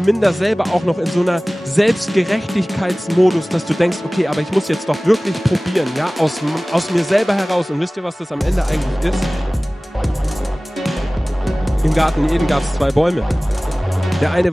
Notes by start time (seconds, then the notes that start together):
Already playing: F#2 C#3 A3 F#4 C#5 A5, riser
0.04 closed hi-hat
0.15 closed hi-hat
0.24 snare, closed hi-hat
0.45 closed hi-hat
0.65 snare, closed hi-hat
1.06 snare, closed hi-hat
1.27 closed hi-hat
1.37 shaker
1.47 snare, closed hi-hat
1.67 closed hi-hat
1.78 closed hi-hat
1.88 A2 E3 C#4 E4 A4 E5, snare, closed hi-hat
2.07 A5, snare, closed hi-hat
2.29 snare, closed hi-hat
2.49 snare, shaker
2.69 snare, closed hi-hat
2.90 snare, closed hi-hat, shaker
3.10 snare, closed hi-hat
3.31 snare, closed hi-hat
3.41 closed hi-hat
3.51 snare, closed hi-hat
3.71 snare, closed hi-hat
3.92 snare, closed hi-hat
4.12 snare
4.33 snare, closed hi-hat
4.53 snare, closed hi-hat
4.64 shaker
4.73 snare, closed hi-hat
4.94 snare, closed hi-hat
5.05 closed hi-hat
5.14 D2 D3 A3 F#4 A4, snare, closed hi-hat
5.25 snare
5.35 snare, closed hi-hat
5.42 D5, snare
5.55 snare, closed hi-hat
5.66 snare
5.75 snare, shaker
5.86 snare
5.96 snare, closed hi-hat
6.07 snare
6.16 snare, closed hi-hat, shaker
6.27 snare
6.37 snare, closed hi-hat
6.48 snare
6.57 snare, closed hi-hat
6.68 snare, closed hi-hat
6.78 snare, closed hi-hat
6.88 snare
6.98 snare, closed hi-hat
7.09 snare
7.18 snare, closed hi-hat
7.29 snare
7.39 snare, shaker
7.50 snare
8.41 F#1 G#3 C#4 F#4, kick, closed hi-hat, crash
8.52 shaker
8.61 closed hi-hat
8.65 closed hi-hat
8.68 closed hi-hat
8.72 snare, shaker
8.82 F#1, closed hi-hat
9.02 closed hi-hat, shaker
9.13 F#3 C#4 F#4, closed hi-hat
9.22 F#1, snare, closed hi-hat
9.33 closed hi-hat
9.54 kick, shaker
9.63 closed hi-hat
9.84 closed hi-hat
9.95 G#1
10.04 kick, closed hi-hat
10.15 shaker
10.24 closed hi-hat
10.28 closed hi-hat
10.31 closed hi-hat
10.35 F#1, shaker
10.45 closed hi-hat
10.65 closed hi-hat, shaker
10.76 F#3 C#4 F#4, closed hi-hat
10.86 snare, closed hi-hat
10.97 F#1, closed hi-hat
11.17 kick
11.27 closed hi-hat
11.47 F#3 C#4 F#4, kick, closed hi-hat
11.58 F#1
11.67 F#1, kick, closed hi-hat
11.78 shaker
11.88 closed hi-hat
11.91 closed hi-hat
11.95 closed hi-hat
11.99 snare, shaker
12.08 F#1, closed hi-hat
12.29 closed hi-hat, shaker
12.39 F#3 C#4 F#4, closed hi-hat
12.49 F#1, snare, closed hi-hat
12.60 closed hi-hat
12.80 kick, shaker
12.90 closed hi-hat
13.10 closed hi-hat
13.21 G#1
13.31 kick, closed hi-hat
13.41 shaker
13.51 closed hi-hat
13.55 closed hi-hat
13.58 closed hi-hat
13.62 F#1, shaker
13.71 closed hi-hat
13.82 F#2
13.92 closed hi-hat, shaker
14.03 F#3 C#4 F#4, closed hi-hat
14.12 snare, closed hi-hat
14.23 F2, closed hi-hat
14.44 kick